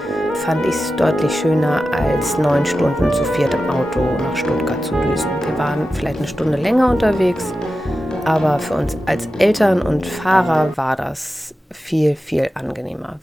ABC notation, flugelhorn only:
X:1
M:2/4
L:1/16
Q:"Swing 16ths" 1/4=123
K:Ebm
V:1 name="Flugelhorn"
A2 B2 c2 B2 | A2 B/2 A/2 B c4 | A2 B/2 A/2 B c2 B2 | =d2 c2 B2 A2 |
A2 B2 c2 z2 | A2 B2 A/2 G/2 A G2 | z6 c2 | B4 A2 G2 |
F8- | F2 z6 | z4 f2 e2 |]